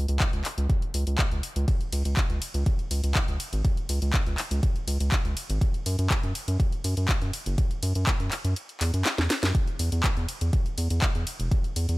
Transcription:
0.08 C#2, closed hi-hat
0.20 kick, clap, closed hi-hat
0.33 C#2, closed hi-hat
0.45 clap, open hi-hat
0.58 C#2, closed hi-hat
0.70 kick, closed hi-hat
0.82 closed hi-hat
0.94 C#2, open hi-hat
1.07 C#2, closed hi-hat
1.18 kick, clap, closed hi-hat
1.32 C#2, closed hi-hat
1.43 open hi-hat
1.56 C#2, closed hi-hat
1.68 kick, closed hi-hat, ride
1.81 closed hi-hat
1.92 C#2, open hi-hat, ride
2.05 C#2, closed hi-hat
2.17 kick, clap, closed hi-hat, ride
2.30 C#2, closed hi-hat
2.42 open hi-hat, ride
2.54 C#2, closed hi-hat
2.66 kick, closed hi-hat, ride
2.79 closed hi-hat
2.91 C#2, open hi-hat, ride
3.04 C#2, closed hi-hat
3.15 kick, clap, closed hi-hat, ride
3.28 C#2, closed hi-hat
3.40 open hi-hat, ride
3.53 G#1, closed hi-hat
3.65 kick, closed hi-hat, ride
3.77 closed hi-hat
3.89 C#2, open hi-hat, ride
4.02 C#2, closed hi-hat
4.13 kick, clap, closed hi-hat, ride
4.26 C#2, closed hi-hat
4.38 clap, open hi-hat, ride
4.51 C#2, closed hi-hat
4.63 kick, closed hi-hat, ride
4.76 closed hi-hat
4.87 C#2, open hi-hat, ride
5.00 C#2, closed hi-hat
5.12 kick, clap, closed hi-hat, ride
5.25 C#2, closed hi-hat
5.37 open hi-hat, ride
5.50 G#1, closed hi-hat
5.61 kick, closed hi-hat, ride
5.74 closed hi-hat
5.86 F#2, open hi-hat, ride
5.99 F#2, closed hi-hat
6.10 kick, clap, closed hi-hat, ride
6.23 F#2, closed hi-hat
6.35 open hi-hat, ride
6.48 F#2, closed hi-hat
6.60 kick, closed hi-hat, ride
6.72 closed hi-hat
6.84 F#2, open hi-hat, ride
6.97 F#2, closed hi-hat
7.08 kick, clap, closed hi-hat, ride
7.22 F#2, closed hi-hat
7.33 open hi-hat, ride
7.46 F#1, closed hi-hat
7.58 kick, closed hi-hat, ride
7.71 closed hi-hat
7.83 F#2, open hi-hat, ride
7.95 F#2, closed hi-hat
8.07 kick, clap, closed hi-hat, ride
8.20 F#2, closed hi-hat
8.31 clap, open hi-hat, ride
8.45 F#2, closed hi-hat
8.56 closed hi-hat, ride
8.69 closed hi-hat
8.81 E2, clap, open hi-hat, ride
8.94 F#2, closed hi-hat
9.05 snare, clap, closed hi-hat, ride
9.18 E2, snare, closed hi-hat
9.30 snare, open hi-hat, ride
9.43 F#2, snare, closed hi-hat
9.55 kick, closed hi-hat, ride
9.68 closed hi-hat
9.79 E2, open hi-hat, ride
9.92 E2, closed hi-hat
10.04 kick, clap, closed hi-hat, ride
10.17 E2, closed hi-hat
10.29 open hi-hat, ride
10.41 E2, closed hi-hat
10.53 kick, closed hi-hat, ride
10.66 closed hi-hat
10.78 E2, open hi-hat, ride
10.90 E2, closed hi-hat
11.02 kick, clap, closed hi-hat, ride
11.15 E2, closed hi-hat
11.27 open hi-hat, ride
11.40 E1, closed hi-hat
11.51 kick, closed hi-hat, ride
11.64 closed hi-hat
11.76 E2, open hi-hat, ride
11.89 E2, closed hi-hat

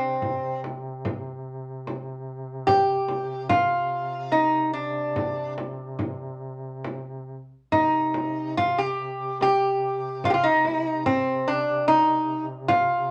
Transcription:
Already playing: C3 C4
0.22 frame drum
0.64 frame drum
1.05 frame drum
1.87 frame drum
2.67 G4, frame drum
3.08 frame drum
3.49 F4, frame drum
4.32 D#4, frame drum
4.73 D4
5.16 frame drum
5.58 frame drum
5.99 frame drum
6.84 frame drum
7.71 C3 D#4, frame drum
8.14 frame drum
8.57 F4, frame drum
8.78 G4
9.41 G4, frame drum
10.24 F4, frame drum
10.30 F4 G4
10.44 D#4
10.65 frame drum
11.06 C4, frame drum
11.48 D4
11.88 D#4, frame drum
12.68 F4, frame drum

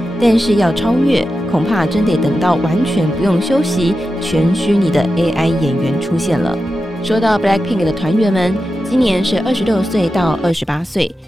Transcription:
Already playing: F3 A#3 D#4 G#4 C#5
7.63 A3
7.85 C#4
8.61 F#4

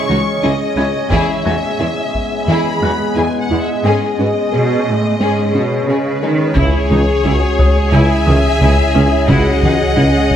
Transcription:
Already playing: G#3 C#4 G#4 C#5 G#5 C#6 D#6
0.09 C#2 E3 D#4 F#4
0.43 C#2 C#4 E4 G#4 D#5
0.77 C#2 C#4 E4 G#6
1.10 E2 E3 G#3 B3 E4 G#4 E5 G#5, taiko
1.45 E2 G#3 D#4 F#4 G#5 G#6
1.79 E2 E4 G#4
2.14 taiko
2.48 E2 E3 E4 G#4 B5
2.82 E2 G#3 D#4 F#4 F#6
3.16 E2 E4 G#4 G#5
3.40 F#5
3.50 E2 B3 E4
3.63 E5
3.84 G#2 G#3 C#4 G#4 C#5 D#5
4.19 G#2 B3 C#4 F#4
4.52 B2 C#4 G#4
4.87 A2
5.21 G#2 G#3 C#4 G#4
5.55 B2 B3 C#4 F#4
5.88 C#3 C#4 G#4 B4
6.23 D#3 G#3 D#4 G#4
6.56 C#2 C#3 G#3 C#4 E4 G#4 C#5, taiko
6.90 C#2 E3 D#4 G#4
7.24 C#2 C#4 E4 F#4
7.59 C#2 C#5 D#6
7.92 C#2 C#3 E4 E5 G#5
8.26 C#2 D#3 E3 C#4 D#6
8.60 C#2 C#4 E4
8.95 C#2 C#4
9.28 C#2 C#3 E4 F#4 D#5 F#5, taiko
9.63 C#2 E3 D#4
9.96 C#2 C#4 E4
10.31 C#2

